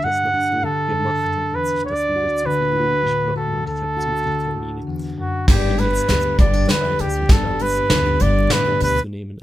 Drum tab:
CC |------|------|------|x-----|
HH |------|------|------|-xxxxx|
SD |------|------|------|o-o-o-|
BD |------|------|------|o--o--|

CC |------|
HH |xxxxxx|
SD |o-o-o-|
BD |o-----|